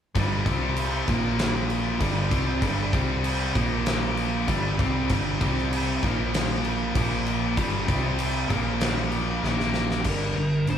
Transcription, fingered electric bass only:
0, 0, Header, 1, 2, 480
1, 0, Start_track
1, 0, Tempo, 619835
1, 120, Time_signature, 4, 2, 24, 8
1, 8343, End_track
2, 0, Start_track
2, 0, Title_t, "Fingered electric bass"
2, 0, Program_c, 0, 33
2, 121, Note_on_c, 0, 31, 104
2, 344, Note_off_c, 0, 31, 0
2, 351, Note_on_c, 0, 36, 92
2, 804, Note_off_c, 0, 36, 0
2, 833, Note_on_c, 0, 34, 101
2, 1525, Note_off_c, 0, 34, 0
2, 1550, Note_on_c, 0, 31, 97
2, 1777, Note_off_c, 0, 31, 0
2, 1795, Note_on_c, 0, 36, 98
2, 2020, Note_off_c, 0, 36, 0
2, 2027, Note_on_c, 0, 31, 102
2, 2256, Note_off_c, 0, 31, 0
2, 2272, Note_on_c, 0, 36, 100
2, 2724, Note_off_c, 0, 36, 0
2, 2753, Note_on_c, 0, 34, 84
2, 3445, Note_off_c, 0, 34, 0
2, 3467, Note_on_c, 0, 31, 105
2, 3696, Note_off_c, 0, 31, 0
2, 3710, Note_on_c, 0, 36, 99
2, 3937, Note_off_c, 0, 36, 0
2, 3951, Note_on_c, 0, 31, 104
2, 4177, Note_off_c, 0, 31, 0
2, 4186, Note_on_c, 0, 36, 95
2, 4641, Note_off_c, 0, 36, 0
2, 4667, Note_on_c, 0, 34, 98
2, 5361, Note_off_c, 0, 34, 0
2, 5385, Note_on_c, 0, 34, 105
2, 5840, Note_off_c, 0, 34, 0
2, 5863, Note_on_c, 0, 31, 104
2, 6093, Note_off_c, 0, 31, 0
2, 6104, Note_on_c, 0, 36, 94
2, 6559, Note_off_c, 0, 36, 0
2, 6578, Note_on_c, 0, 34, 98
2, 7277, Note_off_c, 0, 34, 0
2, 7303, Note_on_c, 0, 34, 104
2, 7760, Note_off_c, 0, 34, 0
2, 7779, Note_on_c, 0, 31, 97
2, 7990, Note_off_c, 0, 31, 0
2, 8026, Note_on_c, 0, 31, 85
2, 8234, Note_off_c, 0, 31, 0
2, 8277, Note_on_c, 0, 31, 80
2, 8343, Note_off_c, 0, 31, 0
2, 8343, End_track
0, 0, End_of_file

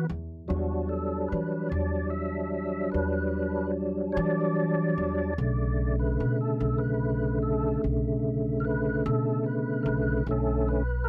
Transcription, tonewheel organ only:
0, 0, Header, 1, 2, 480
1, 0, Start_track
1, 0, Key_signature, 2, "minor"
1, 0, Tempo, 815217
1, 287, Time_signature, 12, 3, 24, 8
1, 6529, End_track
2, 0, Start_track
2, 0, Title_t, "Tonewheel organ"
2, 0, Program_c, 0, 16
2, 282, Note_on_c, 0, 54, 52
2, 284, Note_on_c, 0, 55, 50
2, 286, Note_on_c, 0, 62, 60
2, 288, Note_on_c, 0, 66, 89
2, 520, Note_off_c, 0, 66, 0
2, 525, Note_on_c, 0, 69, 89
2, 755, Note_on_c, 0, 71, 85
2, 759, Note_off_c, 0, 69, 0
2, 994, Note_off_c, 0, 71, 0
2, 998, Note_on_c, 0, 74, 91
2, 1235, Note_off_c, 0, 74, 0
2, 1238, Note_on_c, 0, 76, 85
2, 1708, Note_off_c, 0, 76, 0
2, 1717, Note_on_c, 0, 71, 110
2, 2188, Note_off_c, 0, 71, 0
2, 2428, Note_on_c, 0, 73, 79
2, 2455, Note_off_c, 0, 73, 0
2, 2455, Note_on_c, 0, 74, 121
2, 3141, Note_off_c, 0, 54, 0
2, 3142, Note_off_c, 0, 55, 0
2, 3143, Note_off_c, 0, 62, 0
2, 3171, Note_on_c, 0, 50, 56
2, 3171, Note_on_c, 0, 57, 52
2, 3174, Note_on_c, 0, 49, 65
2, 3508, Note_off_c, 0, 74, 0
2, 3529, Note_on_c, 0, 71, 87
2, 3761, Note_off_c, 0, 71, 0
2, 3772, Note_on_c, 0, 69, 93
2, 3994, Note_on_c, 0, 71, 99
2, 4003, Note_off_c, 0, 69, 0
2, 4350, Note_off_c, 0, 71, 0
2, 4371, Note_on_c, 0, 69, 101
2, 4603, Note_off_c, 0, 69, 0
2, 5065, Note_on_c, 0, 70, 80
2, 5091, Note_on_c, 0, 71, 111
2, 5092, Note_off_c, 0, 70, 0
2, 5323, Note_off_c, 0, 71, 0
2, 5333, Note_on_c, 0, 69, 90
2, 5564, Note_off_c, 0, 69, 0
2, 5570, Note_on_c, 0, 71, 88
2, 5787, Note_on_c, 0, 70, 78
2, 5803, Note_off_c, 0, 71, 0
2, 5815, Note_off_c, 0, 70, 0
2, 5819, Note_on_c, 0, 71, 113
2, 6028, Note_off_c, 0, 50, 0
2, 6028, Note_off_c, 0, 57, 0
2, 6029, Note_off_c, 0, 49, 0
2, 6048, Note_off_c, 0, 71, 0
2, 6058, Note_on_c, 0, 50, 59
2, 6060, Note_on_c, 0, 57, 53
2, 6069, Note_on_c, 0, 61, 66
2, 6069, Note_on_c, 0, 69, 102
2, 6291, Note_on_c, 0, 71, 98
2, 6293, Note_off_c, 0, 69, 0
2, 6374, Note_off_c, 0, 50, 0
2, 6375, Note_off_c, 0, 57, 0
2, 6379, Note_off_c, 0, 61, 0
2, 6501, Note_on_c, 0, 70, 74
2, 6520, Note_off_c, 0, 71, 0
2, 6529, Note_off_c, 0, 70, 0
2, 6529, End_track
0, 0, End_of_file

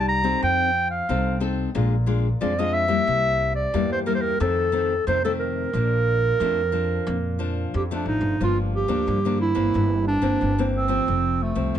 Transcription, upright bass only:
0, 0, Header, 1, 2, 480
1, 0, Start_track
1, 0, Key_signature, -2, "major"
1, 0, Tempo, 666667
1, 301, Time_signature, 4, 2, 24, 8
1, 6054, Key_signature, -2, "minor"
1, 8485, End_track
2, 0, Start_track
2, 0, Title_t, "Upright bass"
2, 0, Program_c, 0, 32
2, 0, Note_on_c, 0, 36, 101
2, 232, Note_off_c, 0, 36, 0
2, 306, Note_on_c, 0, 41, 95
2, 711, Note_off_c, 0, 41, 0
2, 784, Note_on_c, 0, 36, 94
2, 1189, Note_off_c, 0, 36, 0
2, 1260, Note_on_c, 0, 34, 100
2, 1666, Note_off_c, 0, 34, 0
2, 1740, Note_on_c, 0, 41, 91
2, 2146, Note_off_c, 0, 41, 0
2, 2214, Note_on_c, 0, 36, 94
2, 2622, Note_off_c, 0, 36, 0
2, 2690, Note_on_c, 0, 40, 93
2, 3099, Note_off_c, 0, 40, 0
2, 3171, Note_on_c, 0, 41, 103
2, 3580, Note_off_c, 0, 41, 0
2, 3649, Note_on_c, 0, 41, 96
2, 4058, Note_off_c, 0, 41, 0
2, 4128, Note_on_c, 0, 34, 92
2, 4538, Note_off_c, 0, 34, 0
2, 4608, Note_on_c, 0, 41, 92
2, 5018, Note_off_c, 0, 41, 0
2, 5088, Note_on_c, 0, 41, 105
2, 5498, Note_off_c, 0, 41, 0
2, 5574, Note_on_c, 0, 41, 99
2, 5778, Note_off_c, 0, 41, 0
2, 5799, Note_on_c, 0, 33, 76
2, 5905, Note_off_c, 0, 33, 0
2, 5910, Note_on_c, 0, 31, 85
2, 6028, Note_off_c, 0, 31, 0
2, 6052, Note_on_c, 0, 31, 84
2, 6359, Note_off_c, 0, 31, 0
2, 6396, Note_on_c, 0, 38, 82
2, 6506, Note_off_c, 0, 38, 0
2, 6535, Note_on_c, 0, 43, 88
2, 6841, Note_off_c, 0, 43, 0
2, 6877, Note_on_c, 0, 31, 84
2, 6987, Note_off_c, 0, 31, 0
2, 7019, Note_on_c, 0, 31, 88
2, 7324, Note_off_c, 0, 31, 0
2, 7359, Note_on_c, 0, 31, 73
2, 7469, Note_off_c, 0, 31, 0
2, 7501, Note_on_c, 0, 31, 80
2, 7909, Note_off_c, 0, 31, 0
2, 7978, Note_on_c, 0, 29, 91
2, 8285, Note_off_c, 0, 29, 0
2, 8320, Note_on_c, 0, 36, 80
2, 8431, Note_off_c, 0, 36, 0
2, 8460, Note_on_c, 0, 41, 87
2, 8485, Note_off_c, 0, 41, 0
2, 8485, End_track
0, 0, End_of_file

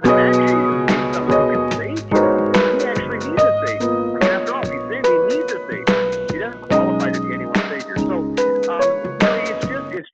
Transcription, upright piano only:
0, 0, Header, 1, 2, 480
1, 0, Start_track
1, 0, Tempo, 833333
1, 24, Time_signature, 4, 2, 24, 8
1, 5745, End_track
2, 0, Start_track
2, 0, Title_t, "Upright piano"
2, 0, Program_c, 0, 0
2, 0, Control_c, 0, 64, 127
2, 26, Note_on_c, 0, 47, 113
2, 31, Control_c, 0, 64, 0
2, 32, Note_on_c, 0, 59, 97
2, 38, Note_on_c, 0, 68, 100
2, 43, Note_on_c, 0, 73, 97
2, 50, Note_on_c, 0, 75, 122
2, 123, Control_c, 0, 64, 127
2, 533, Note_off_c, 0, 47, 0
2, 536, Note_off_c, 0, 59, 0
2, 539, Note_off_c, 0, 68, 0
2, 542, Note_off_c, 0, 73, 0
2, 545, Note_off_c, 0, 75, 0
2, 736, Note_on_c, 0, 47, 77
2, 742, Note_on_c, 0, 59, 79
2, 747, Note_on_c, 0, 68, 75
2, 753, Note_on_c, 0, 73, 78
2, 759, Note_on_c, 0, 75, 95
2, 980, Note_off_c, 0, 47, 0
2, 983, Note_off_c, 0, 59, 0
2, 986, Note_off_c, 0, 68, 0
2, 989, Note_off_c, 0, 73, 0
2, 992, Note_off_c, 0, 75, 0
2, 993, Control_c, 0, 64, 0
2, 1075, Control_c, 0, 64, 127
2, 1221, Note_on_c, 0, 56, 81
2, 1225, Note_on_c, 0, 63, 85
2, 1230, Note_on_c, 0, 66, 78
2, 1235, Note_on_c, 0, 70, 82
2, 1240, Note_on_c, 0, 71, 67
2, 1243, Note_on_c, 0, 72, 71
2, 1279, Note_off_c, 0, 72, 0
2, 1282, Note_on_c, 0, 73, 85
2, 1453, Note_off_c, 0, 71, 0
2, 1461, Note_on_c, 0, 71, 93
2, 1731, Note_off_c, 0, 56, 0
2, 1733, Note_off_c, 0, 63, 0
2, 1735, Note_off_c, 0, 66, 0
2, 1738, Note_off_c, 0, 70, 0
2, 1761, Note_off_c, 0, 73, 0
2, 1920, Note_off_c, 0, 71, 0
2, 1942, Note_on_c, 0, 75, 103
2, 1953, Control_c, 0, 64, 0
2, 2036, Control_c, 0, 64, 127
2, 2187, Note_on_c, 0, 58, 53
2, 2191, Note_on_c, 0, 59, 51
2, 2195, Note_on_c, 0, 65, 57
2, 2400, Note_off_c, 0, 75, 0
2, 2424, Note_on_c, 0, 73, 91
2, 2883, Note_off_c, 0, 58, 0
2, 2885, Note_off_c, 0, 59, 0
2, 2886, Note_off_c, 0, 65, 0
2, 2901, Note_on_c, 0, 71, 93
2, 2919, Note_off_c, 0, 73, 0
2, 3374, Note_off_c, 0, 71, 0
2, 3383, Note_on_c, 0, 71, 80
2, 3865, Note_on_c, 0, 75, 96
2, 3869, Note_on_c, 0, 56, 55
2, 3871, Note_on_c, 0, 61, 50
2, 3873, Control_c, 0, 64, 0
2, 3876, Note_on_c, 0, 63, 61
2, 3878, Note_off_c, 0, 71, 0
2, 3959, Control_c, 0, 64, 127
2, 4564, Note_off_c, 0, 56, 0
2, 4565, Note_off_c, 0, 61, 0
2, 4567, Note_off_c, 0, 63, 0
2, 4589, Note_on_c, 0, 56, 51
2, 4592, Note_on_c, 0, 61, 44
2, 4593, Note_on_c, 0, 63, 55
2, 4803, Note_off_c, 0, 56, 0
2, 4805, Note_off_c, 0, 61, 0
2, 4806, Note_off_c, 0, 63, 0
2, 4826, Note_on_c, 0, 71, 82
2, 4854, Note_off_c, 0, 75, 0
2, 5065, Note_on_c, 0, 73, 83
2, 5072, Note_off_c, 0, 71, 0
2, 5302, Note_on_c, 0, 75, 84
2, 5312, Note_off_c, 0, 73, 0
2, 5664, Note_off_c, 0, 75, 0
2, 5745, End_track
0, 0, End_of_file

